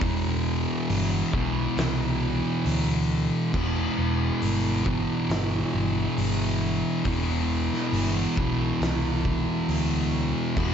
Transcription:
0.01 E1 E2 B2 E3, kick, open hi-hat
0.90 G1, open hi-hat
1.33 B1 E2 B2 E3, kick
1.77 C2, snare, open hi-hat
2.65 D2, open hi-hat
3.53 E1 E2 B2 E3, kick, crash
3.98 E1
4.42 G1, open hi-hat
4.85 E2 B2 E3, kick
5.29 G1, snare, open hi-hat
5.74 G1
6.18 G1, open hi-hat
7.05 E1 E2 B2 E3, kick, open hi-hat
7.73 snare
7.92 G1, open hi-hat
8.37 B1 E2 B2 E3, kick
8.81 C2, snare, open hi-hat
9.25 kick
9.68 D2, open hi-hat
10.57 E1 E2 B2 E3, kick, crash

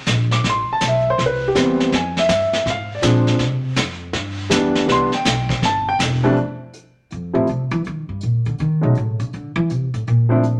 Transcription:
0.06 A#1, kick, snare, hi-hat pedal
0.31 D6, snare
0.44 A1, brush sweep, kick, snare
0.50 C6
0.68 muted upright bass stroke
0.73 A5
0.81 B1, kick, snare, hi-hat pedal
0.87 E5
1.10 C5
1.18 C2, brush sweep, kick, snare
1.26 B4
1.48 G4
1.55 E2 E3 G3 B3 C4, kick, snare, hi-hat pedal
1.80 snare
1.92 F2 G#5, brush sweep, kick, snare
2.17 E5, snare
2.29 G2, kick, snare, hi-hat pedal
2.53 snare
2.66 G#2, brush sweep, kick, snare
2.70 F5
2.95 D5
3.02 A#2 F3 G#3 C4 D4, kick, snare, hi-hat pedal
3.27 snare
3.39 C3, brush sweep, kick, snare
3.76 F2, kick, snare, hi-hat pedal
4.13 G2, brush sweep, kick, snare
4.50 E2 E3 G3 B3 D4, kick, snare, hi-hat pedal
4.75 snare
4.86 C2 E3 G3 B3 D4, brush sweep, kick, snare
4.92 C6
5.12 G5, muted upright bass stroke, snare
5.25 B1, kick, snare, hi-hat pedal
5.49 kick, snare
5.62 G1 A5, brush sweep, kick, snare
5.89 G5
5.99 E1, kick, snare, hi-hat pedal
6.23 F2 E3 G3 A3 D4
6.36 closed hi-hat
6.74 closed hi-hat
7.11 F2, closed hi-hat
7.33 A2 F3 G3 A3 C4 E4
7.47 C3, closed hi-hat
7.71 E3, closed hi-hat
7.84 D#3, closed hi-hat
8.09 G2
8.21 A#2, closed hi-hat
8.45 D3, closed hi-hat
8.58 D#3, closed hi-hat
8.81 B2 F#3 G#3 A3 C#4 D#4
8.95 A2, closed hi-hat
9.20 C#3, closed hi-hat
9.33 D3, closed hi-hat
9.56 E3
9.70 C3, closed hi-hat
9.94 A2, closed hi-hat
10.07 A#2, closed hi-hat
10.29 F3 A3 C4 D4 E4
10.43 closed hi-hat

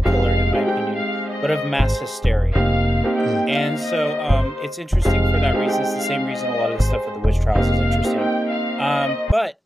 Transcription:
0.05 F1 G#3 C4 D#4 G4 F5
0.53 G#3 C4 D#4 G4
0.66 G#3 C4 D#4 G4 G5
0.97 F5
1.30 D#5
1.79 G#1 C5
2.24 E1
2.54 F1 A#3 C4 D#4 G4 F5
3.04 A#3 C4 D#4 G4
3.17 A#3 C4 D#4 G4 G5
3.49 F5
3.80 D#5
4.28 G1 C5
4.92 E1
5.05 F1 G#3 C4 D#4 G4 F5
5.53 G#3 C4 D#4 G4
5.67 G#3 C4 D#4 G4 G5
6.00 F5
6.30 D#5
6.78 G#1 C5
7.24 E1
7.54 F1 A#3 C4 D#4 G4 F5
8.04 A#3 C4 D#4 G4
8.17 A#3 C4 D#4 G4 G5
8.48 F5
8.79 D#5

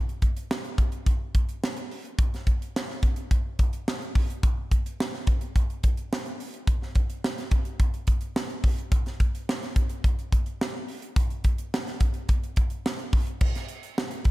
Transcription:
0.09 closed hi-hat
0.22 kick, closed hi-hat
0.36 closed hi-hat
0.51 snare
0.65 closed hi-hat
0.78 kick, closed hi-hat
0.92 closed hi-hat
1.06 kick, closed hi-hat
1.35 kick, closed hi-hat
1.49 closed hi-hat
1.64 snare
1.77 closed hi-hat
1.91 open hi-hat
2.05 closed hi-hat
2.19 kick, closed hi-hat
2.34 snare, closed hi-hat
2.47 kick, closed hi-hat
2.62 closed hi-hat
2.76 snare
2.90 snare
3.03 kick, closed hi-hat
3.16 closed hi-hat
3.31 kick, closed hi-hat
3.59 kick, closed hi-hat
3.73 closed hi-hat
3.88 snare
4.02 closed hi-hat
4.15 kick, open hi-hat
4.30 closed hi-hat
4.43 kick, closed hi-hat
4.71 kick, closed hi-hat
4.86 closed hi-hat
5.00 snare
5.14 snare
5.27 kick, closed hi-hat
5.41 closed hi-hat
5.56 kick, closed hi-hat
5.70 closed hi-hat
5.83 kick, closed hi-hat
5.97 closed hi-hat
6.13 snare
6.26 closed hi-hat
6.40 open hi-hat
6.54 closed hi-hat
6.67 kick, closed hi-hat
6.82 snare
6.95 kick, closed hi-hat
7.10 closed hi-hat
7.24 snare
7.38 snare, closed hi-hat
7.51 kick, closed hi-hat
7.65 closed hi-hat
7.80 kick, closed hi-hat
7.94 closed hi-hat
8.07 kick, closed hi-hat
8.21 closed hi-hat
8.36 snare
8.49 closed hi-hat
8.64 kick, open hi-hat
8.78 closed hi-hat
8.92 kick, closed hi-hat
9.06 snare, closed hi-hat
9.20 kick, closed hi-hat
9.35 closed hi-hat
9.49 snare
9.62 snare, closed hi-hat
9.76 kick, closed hi-hat
9.89 closed hi-hat
10.04 kick, closed hi-hat
10.19 closed hi-hat
10.32 kick, closed hi-hat
10.46 closed hi-hat
10.61 snare
10.88 open hi-hat
11.02 closed hi-hat
11.16 kick, closed hi-hat
11.30 closed hi-hat
11.44 kick, closed hi-hat
11.58 closed hi-hat
11.74 snare
11.87 snare, closed hi-hat
12.00 kick, closed hi-hat
12.14 closed hi-hat
12.29 kick, closed hi-hat
12.43 closed hi-hat
12.56 kick, closed hi-hat
12.70 closed hi-hat
12.86 snare
12.98 closed hi-hat
13.13 kick, open hi-hat
13.27 closed hi-hat
13.41 kick, crash
13.55 snare, closed hi-hat
13.68 closed hi-hat
13.83 closed hi-hat
13.98 snare
14.11 closed hi-hat
14.25 kick, closed hi-hat

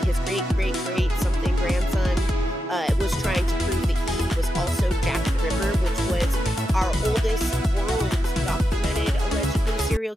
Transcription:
Already playing: B2 B3 F#4 E5, riser
0.03 E5, kick, closed hi-hat
0.15 E4, closed hi-hat
0.27 F#4, open hi-hat
0.38 F#4, closed hi-hat
0.50 E4, kick, closed hi-hat
0.62 B4, closed hi-hat
0.74 E4, open hi-hat
0.86 E5, closed hi-hat
0.98 C#3 E4 B4 C#5, kick, closed hi-hat
1.10 G#4, closed hi-hat
1.22 E4, kick, open hi-hat
1.34 E4, closed hi-hat
1.46 C#4, kick, closed hi-hat
1.57 G#4, closed hi-hat
1.69 C#4, kick, open hi-hat
1.81 E5, closed hi-hat
1.93 E4, kick, closed hi-hat, swell
2.05 G#4, kick, closed hi-hat
2.17 E4, kick, open hi-hat
2.29 G#4, kick, closed hi-hat
2.88 B3 E4 G#4 E5, kick, closed hi-hat, shaker
3.00 B4 B5, kick, cross-stick, closed hi-hat, high conga, shaker
3.12 E1 B5, open hi-hat, mid tom
3.24 E1 E5 E6, closed hi-hat, shaker
3.36 E4 E5, kick, clap, closed hi-hat, shaker
3.47 E4 E5, closed hi-hat, shaker
3.60 E1 E4 E5, open hi-hat, high conga
3.72 E1 E4 E5, closed hi-hat, shaker
3.83 E5 E6, kick, closed hi-hat, shaker
3.96 E4 E5, closed hi-hat, shaker
4.07 E1 G#4 G#5, open hi-hat
4.19 E1 G#4 G#5, closed hi-hat, high conga, shaker
4.31 E4 E5, kick, clap, closed hi-hat, shaker
4.43 B4 B5, cross-stick, closed hi-hat, shaker
4.55 E1 E4 E5, open hi-hat, mid tom
4.67 E2 E5 E6, closed hi-hat, shaker
4.78 A3 A4 B4 C#5 B5, kick, closed hi-hat, shaker
4.91 A4 A5, kick, cross-stick, closed hi-hat, high conga, shaker
5.03 A1 E4 E5, open hi-hat, mid tom
5.15 A1 E4 E5, closed hi-hat, shaker
5.26 C#4 C#5, kick, clap, closed hi-hat, shaker
5.38 A4 A5, closed hi-hat, shaker
5.50 A1 C#4 C#5, open hi-hat, high conga
5.62 A1 E5 E6, closed hi-hat, shaker
5.74 E4 E5, kick, closed hi-hat, shaker
5.86 A4 A5, clap, closed hi-hat, shaker
5.98 A1 E4 E5, open hi-hat
6.10 A1 A4 A5, kick, closed hi-hat, high conga, shaker
6.22 C#4 C#5, kick, clap, closed hi-hat, shaker
6.34 B4 B5, cross-stick, closed hi-hat, shaker
6.46 A1 A4 A5, open hi-hat
6.57 A2 E5 E6, closed hi-hat, shaker
6.69 B3 E4 B4 E5 F#5, kick, closed hi-hat, shaker
6.81 B4 B5, kick, cross-stick, closed hi-hat, high conga, shaker
6.93 B1 B5, open hi-hat, mid tom
7.05 B1 E5 E6, closed hi-hat, shaker
7.17 E4 E5, kick, clap, closed hi-hat, shaker
7.29 E4 E5, closed hi-hat, shaker
7.41 B1 E4 E5, open hi-hat, high conga
7.53 B1 E4 E5, closed hi-hat, shaker
7.64 E5 E6, kick, closed hi-hat, shaker
7.76 E4 E5, closed hi-hat, shaker
7.88 B1 F#4 F#5, open hi-hat
7.99 B1 F#4 F#5, closed hi-hat, high conga, shaker
8.11 E4 E5, kick, clap, closed hi-hat, shaker
8.24 B4 B5, cross-stick, closed hi-hat, shaker
8.36 B1 E4 E5, open hi-hat, mid tom
8.48 F#1 E5 E6, closed hi-hat, shaker
8.60 C#4 G#4 B4 B5, kick, closed hi-hat, shaker
8.71 G#4 G#5, kick, cross-stick, closed hi-hat, high conga, shaker
8.84 C#2 E4 E5, open hi-hat, mid tom
8.95 C#2 E4 E5, closed hi-hat, shaker
9.07 C#4 C#5, kick, clap, closed hi-hat, shaker
9.19 G#4 G#5, closed hi-hat, shaker
9.31 C#2 C#4 C#5, open hi-hat, high conga
9.43 C#2 E5 E6, closed hi-hat, shaker
9.55 E4 E5, kick, closed hi-hat, shaker
9.67 G#4 G#5, clap, closed hi-hat, shaker
9.79 C#2 G#4 G#5, open hi-hat
9.91 C#2 C#4 C#5, kick, closed hi-hat, high conga, shaker

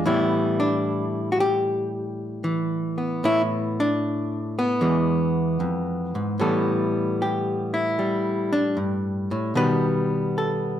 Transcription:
0.06 A2 E3 G3 B3 E4
0.60 D4
1.32 F#4
1.40 G4
2.44 E3
2.98 B3
3.24 A2 E4
3.80 D4
4.59 B3
4.81 E2 E3 G#3
5.60 F2
6.15 G#2
6.39 A2 E3 G3 B3 A4
7.22 G4
7.74 E4
7.99 G3
8.53 D4
8.77 G2
9.31 A2
9.55 B2 D#3 G3 B3 B4
10.38 A4

